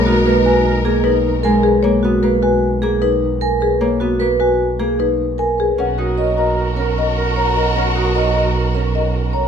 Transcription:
0.00 5.66 B1 medium
0.00 1.43 G#3 medium
0.00 0.24 A#3 loud
0.00 0.81 C#4 medium
0.00 1.60 D#4 medium
0.00 1.60 A#4 medium
0.00 0.12 C#5 medium
0.00 0.12 B5 medium
0.06 2.03 B3 medium
0.06 0.31 F#4 medium
0.06 0.20 A#4 medium
0.26 0.84 A#3 medium
0.26 0.40 A#4 medium
0.26 0.51 A#4 medium
0.26 0.51 B4 medium
0.45 0.71 F#4 medium
0.45 0.60 A#4 medium
0.45 0.71 B4 medium
0.45 0.71 G#5 medium
0.66 0.79 A#4 medium
0.84 1.83 A#3 medium
0.84 1.10 G#4 medium
0.84 1.10 G#4 loud
0.84 0.98 A#4 medium
1.04 1.30 D#4 medium
1.04 1.19 A#4 medium
1.04 1.30 B4 loud
1.25 1.39 A#4 medium
1.43 5.34 G#3 medium
1.43 1.69 A#4 medium
1.43 1.69 A#4 loud
1.43 1.58 A#4 soft
1.43 1.70 G#5 medium
1.63 1.89 G#4 loud
1.63 1.89 B4 medium
1.83 2.22 A#3 medium
1.83 2.09 C#5 medium
2.03 4.00 B3 medium
2.03 2.29 F#4 medium
2.23 2.82 A#3 medium
2.23 2.48 A#4 medium
2.23 2.49 B4 medium
2.42 2.68 F#4 medium
2.42 2.68 B4 medium
2.42 2.68 G#5 medium
2.82 3.80 A#3 medium
2.82 3.08 G#4 loud
2.82 3.08 G#4 medium
3.02 3.27 D#4 medium
3.02 3.27 B4 loud
3.41 3.67 A#4 loud
3.41 3.67 A#4 medium
3.41 3.67 G#5 medium
3.61 3.87 G#4 loud
3.61 3.87 B4 medium
3.81 4.19 A#3 medium
3.81 4.07 C#5 medium
4.00 5.80 B3 medium
4.00 4.26 F#4 medium
4.20 4.78 A#3 medium
4.20 4.46 A#4 medium
4.20 4.46 B4 loud
4.40 4.66 F#4 medium
4.40 4.66 B4 medium
4.40 4.66 G#5 medium
4.79 8.69 A#3 medium
4.79 5.05 G#4 medium
4.99 5.25 D#4 medium
4.99 5.25 B4 medium
5.38 5.64 A#4 medium
5.38 5.65 A#4 medium
5.38 5.64 G#5 medium
5.58 5.85 G#4 medium
5.58 5.84 B4 medium
5.78 9.47 B1 medium
5.78 6.75 C#4 medium
5.78 9.47 F#4 medium
5.78 5.92 A#4 soft
5.78 9.47 A#4 medium
5.78 6.04 F#5 medium
5.98 7.94 D#4 medium
5.98 6.24 F#4 medium
5.98 6.12 A#4 soft
6.18 6.31 A#4 medium
6.18 6.44 C#5 medium
6.18 6.43 D#5 medium
6.37 6.63 F#4 medium
6.37 6.51 A#4 medium
6.37 6.63 D#5 medium
6.37 6.63 A#5 medium
6.56 6.70 A#4 medium
6.76 7.74 C#4 medium
6.76 7.02 A#4 medium
6.76 6.91 A#4 medium
6.76 7.03 A#4 medium
6.96 7.10 A#4 medium
6.96 7.23 D#5 medium
7.17 7.31 A#4 medium
7.36 7.50 A#4 medium
7.36 7.62 C#5 medium
7.36 7.62 A#5 medium
7.56 7.70 A#4 medium
7.56 7.82 A#4 medium
7.56 7.81 D#5 medium
7.75 8.73 C#4 medium
7.75 7.89 A#4 medium
7.75 8.02 F#5 medium
7.95 9.47 D#4 medium
7.95 8.21 F#4 medium
7.95 8.09 A#4 medium
8.15 8.30 A#4 medium
8.15 8.41 C#5 medium
8.15 8.41 D#5 medium
8.35 8.60 F#4 medium
8.35 8.49 A#4 medium
8.35 8.61 D#5 medium
8.35 8.61 A#5 medium
8.55 8.69 A#4 medium
8.74 9.47 C#4 medium
8.74 9.00 A#4 medium
8.74 8.88 A#4 soft
8.95 9.08 A#4 soft
8.95 9.20 D#5 medium
9.14 9.28 A#4 soft
9.33 9.47 A#4 soft
9.33 9.47 C#5 medium
9.33 9.47 A#5 medium

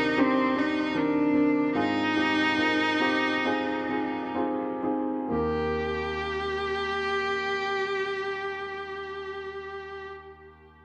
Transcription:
0.00 1.76 C3 soft
0.00 0.95 D#3 medium
0.00 0.17 C4 medium
0.00 0.17 D4 medium
0.00 0.15 D#4 soft
0.00 0.21 D#4 medium
0.00 0.18 G4 medium
0.00 0.15 A#4 medium
0.00 0.15 D5 soft
0.17 0.53 C4 medium
0.17 0.60 C4 medium
0.17 0.54 D4 medium
0.17 0.54 D#4 medium
0.17 0.54 G4 medium
0.55 0.92 C4 medium
0.55 0.93 D#4 soft
0.55 0.99 D#4 medium
0.55 0.93 G4 medium
0.55 0.93 D5 soft
0.94 1.32 D#3 medium
0.94 1.32 C4 medium
0.94 1.32 D4 soft
0.94 1.76 D4 medium
0.94 1.33 A#4 medium
1.33 1.73 D#3 soft
1.33 1.72 C4 medium
1.33 1.73 D4 soft
1.33 1.73 A#4 medium
1.74 2.97 G#2 soft
1.74 2.14 C4 medium
1.74 2.14 D#4 medium
1.74 4.33 D#4 medium
1.74 2.14 F4 medium
1.74 2.14 G#4 medium
2.16 2.56 C4 soft
2.16 2.56 D#4 soft
2.16 2.56 F4 soft
2.16 2.56 G4 medium
2.57 2.98 C4 soft
2.57 2.99 D#4 soft
2.57 2.99 F4 soft
2.57 2.99 A#4 medium
3.00 3.42 C4 medium
3.00 3.42 D#4 soft
3.00 3.43 F4 soft
3.00 3.43 G4 medium
3.45 3.88 C4 medium
3.45 3.88 D#4 medium
3.45 3.88 F4 medium
3.45 3.88 G#4 medium
3.89 4.33 C4 soft
3.89 4.34 D#4 soft
3.89 4.34 F4 soft
3.89 4.34 G#4 medium
4.35 4.81 C4 medium
4.35 4.81 D#4 soft
4.35 4.81 F4 medium
4.35 4.82 G#4 medium
4.83 5.30 C4 medium
4.83 5.29 D#4 soft
4.83 5.30 F4 soft
4.83 5.30 G#4 medium
5.28 10.12 D#2 soft
5.28 10.09 A#3 medium
5.28 10.11 D#4 soft
5.32 10.13 G4 soft
5.32 10.08 G4 medium
5.32 10.15 A#4 medium

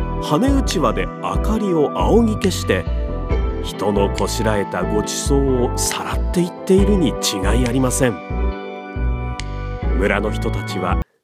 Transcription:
0.00 0.19 E1 loud
0.00 3.30 E3 medium
0.00 0.26 G3 medium
0.00 0.40 G3 loud
0.00 0.40 B3 medium
0.00 0.41 D4 medium
0.00 0.41 E4 medium
0.00 0.41 B4 loud
0.00 3.26 B4 medium
0.00 3.27 E5 medium
0.00 3.26 D6 medium
0.26 0.68 B3 medium
0.26 2.85 D4 medium
0.26 3.74 G4 medium
0.46 0.71 F#1 medium
0.46 1.24 G3 medium
0.46 1.25 B3 medium
0.46 1.25 D4 medium
0.46 1.25 E4 medium
0.46 1.25 B4 medium
0.46 kick medium
0.69 1.06 E1 medium
0.69 1.55 B3 medium
0.69 finger snap loud
1.33 1.53 G1 medium
1.33 2.89 G3 medium
1.33 2.90 B3 medium
1.33 2.90 D4 medium
1.33 2.90 E4 medium
1.33 2.42 B4 medium
1.33 kick medium
1.56 3.39 B3 medium
2.00 2.37 G1 loud
2.00 kick medium
2.43 2.80 F#1 medium
2.43 2.85 B4 medium
2.43 2.84 E5 medium
2.43 finger snap loud
2.86 3.39 D4 medium
2.86 3.08 A4 medium
2.86 3.07 D5 medium
2.86 kick medium
3.08 3.27 F1 medium
3.08 3.50 F#4 medium
3.08 3.50 B4 medium
3.29 3.67 E1 loud
3.29 6.78 E3 medium
3.29 3.88 G3 loud
3.29 3.88 A3 medium
3.29 3.88 C4 medium
3.29 3.88 E4 medium
3.29 6.74 A4 medium
3.29 3.89 A4 loud
3.29 6.74 E5 medium
3.29 6.74 A5 medium
3.29 kick loud
3.73 4.16 A3 medium
3.73 6.33 C4 medium
3.73 7.22 G4 medium
3.94 4.14 B1 medium
3.94 4.72 G3 medium
3.94 4.73 A3 medium
3.94 4.73 C4 medium
3.94 4.73 E4 medium
3.94 4.74 A4 medium
4.17 4.54 A1 loud
4.17 5.03 A3 medium
4.17 finger snap loud
4.81 5.00 A1 medium
4.81 5.40 G3 medium
4.81 5.40 A3 medium
4.81 5.41 C4 medium
4.81 5.41 E4 medium
4.81 5.41 A4 medium
5.04 6.78 A3 medium
5.25 kick medium
5.46 5.84 G1 medium
5.46 6.63 G3 medium
5.46 6.64 A3 medium
5.46 6.64 C4 medium
5.46 6.64 E4 medium
5.46 5.91 C5 medium
5.46 5.68 E5 medium
5.70 5.89 G5 medium
5.91 6.12 D5 medium
5.91 6.11 G5 medium
5.91 6.31 A5 medium
5.91 finger snap loud
6.12 6.54 B4 medium
6.12 6.54 E5 medium
6.12 kick medium
6.34 6.86 C4 medium
6.34 6.74 G5 medium
6.56 6.97 G4 medium
6.56 6.97 C5 medium
6.76 7.15 G1 loud
6.76 7.35 G3 loud
6.76 10.29 G3 medium
6.76 7.36 B3 medium
6.76 7.36 D4 medium
6.76 7.36 F#4 medium
6.76 11.02 B4 medium
6.76 7.36 B4 loud
6.76 11.02 F#5 medium
6.76 9.79 D6 medium
6.76 kick loud
7.22 7.63 D4 medium
7.22 10.70 F#4 medium
7.22 10.29 B4 medium
7.42 7.61 A1 medium
7.42 8.20 G3 medium
7.42 8.20 B3 medium
7.42 8.21 D4 medium
7.42 8.21 F#4 medium
7.42 8.21 B4 medium
7.42 kick medium
7.64 8.02 G1 medium
7.64 8.51 D4 medium
7.64 finger snap loud
8.29 8.48 B1 medium
8.29 9.80 G3 medium
8.29 9.80 B3 medium
8.29 9.82 D4 medium
8.29 9.81 F#4 medium
8.29 8.37 A4 medium
8.29 kick medium
8.37 9.86 B4 medium
8.52 9.91 D4 medium
8.95 9.32 B1 medium
8.95 kick medium
9.39 9.76 G1 medium
9.39 finger snap loud
9.81 10.56 A1 loud
9.81 10.24 A2 medium
9.81 10.79 G3 medium
9.81 10.79 B3 medium
9.81 10.79 C#4 medium
9.81 10.69 F#4 medium
9.81 9.89 G#4 medium
9.81 11.02 C#6 medium
9.81 kick loud
9.90 10.73 A4 medium
10.26 11.02 A2 medium
10.69 11.02 G3 medium
10.69 11.02 C#4 medium
10.69 11.02 F#4 medium
10.91 11.02 E2 medium
10.91 kick medium

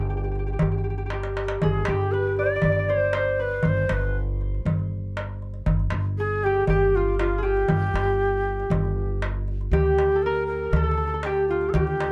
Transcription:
0.00 0.57 G1 medium
0.00 0.09 G4 soft
0.00 0.28 C5 medium
0.10 0.16 G4 soft
0.17 0.24 G4 soft
0.23 0.31 G4 soft
0.23 darbuka ka soft
0.31 0.39 G4 soft
0.31 darbuka ka soft
0.39 0.46 G4 soft
0.47 0.53 G4 soft
0.47 darbuka ka soft
0.53 0.61 G4 soft
0.59 1.58 G1 medium
0.59 0.71 G4 soft
0.59 darbuka dum medium
0.72 0.77 G4 medium
0.72 darbuka ka soft
0.78 0.83 G4 soft
0.84 0.90 G4 soft
0.90 0.97 G4 soft
0.98 1.05 G4 medium
1.06 1.13 G4 soft
1.10 1.69 G4 medium
1.10 darbuka tek medium
1.23 darbuka ka medium
1.37 darbuka tek medium
1.48 darbuka ka medium
1.62 1.86 G1 medium
1.62 1.95 G#4 medium
1.62 1.88 G#4 medium
1.62 darbuka dum medium
1.74 darbuka ka soft
1.85 2.60 G1 medium
1.85 2.13 G4 medium
1.85 4.25 G4 medium
1.85 darbuka tek medium
2.12 2.37 B4 medium
2.12 2.95 B4 medium
2.37 2.90 D5 medium
2.37 2.45 D5 medium
2.37 darbuka ka soft
2.46 2.55 D5 medium
2.50 darbuka ka soft
2.56 2.64 D5 medium
2.62 3.61 G1 medium
2.62 2.71 D5 medium
2.62 darbuka dum medium
2.72 2.79 D5 medium
2.76 4.64 D5 medium
2.76 darbuka ka soft
2.89 3.14 C5 medium
3.13 3.45 C5 medium
3.13 3.43 C5 medium
3.13 darbuka tek medium
3.39 3.69 B4 medium
3.39 3.70 B4 medium
3.51 darbuka ka soft
3.63 3.88 G1 medium
3.63 5.61 C5 medium
3.63 darbuka dum medium
3.68 3.94 C5 medium
3.77 darbuka ka soft
3.89 4.62 G1 medium
3.89 4.17 B4 medium
3.89 darbuka tek medium
4.41 darbuka ka soft
4.54 darbuka ka soft
4.65 5.63 G1 medium
4.65 darbuka dum medium
4.79 darbuka ka soft
5.17 darbuka tek medium
5.42 darbuka ka soft
5.54 darbuka ka soft
5.66 5.90 G1 medium
5.66 darbuka dum medium
5.80 darbuka ka soft
5.90 6.64 G1 medium
5.90 darbuka tek medium
6.18 6.46 G#4 medium
6.18 6.52 G#4 medium
6.42 6.67 G4 medium
6.42 6.69 G4 medium
6.42 darbuka ka soft
6.54 darbuka ka soft
6.67 7.65 G1 medium
6.67 6.97 G4 medium
6.67 7.42 G4 medium
6.67 darbuka dum medium
6.81 darbuka ka soft
6.96 7.18 F4 medium
6.96 7.20 F4 medium
7.19 7.47 F4 medium
7.19 9.73 F4 medium
7.19 darbuka tek medium
7.38 7.49 G#4 medium
7.43 9.73 G4 medium
7.43 9.22 G4 medium
7.43 darbuka ka soft
7.57 darbuka ka soft
7.68 7.93 G1 medium
7.68 darbuka dum medium
7.82 darbuka ka soft
7.94 8.66 G1 medium
7.94 darbuka tek medium
8.09 darbuka ka soft
8.60 darbuka ka soft
8.70 9.67 G1 medium
8.70 darbuka dum medium
8.85 darbuka ka soft
9.22 darbuka tek medium
9.48 darbuka ka soft
9.61 darbuka ka soft
9.71 10.69 D2 medium
9.71 10.24 G4 medium
9.71 11.26 G4 medium
9.71 darbuka dum medium
9.86 darbuka ka soft
9.98 darbuka tek medium
10.12 10.32 A4 medium
10.12 darbuka ka soft
10.23 10.46 A#4 medium
10.23 10.82 A#4 medium
10.36 darbuka ka soft
10.47 10.75 A#4 medium
10.47 darbuka ka soft
10.73 11.70 D2 medium
10.73 11.27 A4 medium
10.73 10.83 A4 medium
10.73 darbuka dum medium
10.83 10.91 A4 medium
10.91 10.97 A4 medium
10.97 11.07 A4 medium
11.07 11.13 A4 medium
11.14 12.12 A4 medium
11.23 11.48 G4 medium
11.23 11.75 G4 medium
11.23 darbuka tek medium
11.48 11.71 F4 medium
11.48 12.12 F4 medium
11.48 darbuka ka soft
11.61 darbuka ka soft
11.69 11.75 A4 soft
11.73 12.12 D2 loud
11.73 12.12 G4 medium
11.73 darbuka dum medium
11.87 darbuka ka soft
12.00 darbuka tek medium

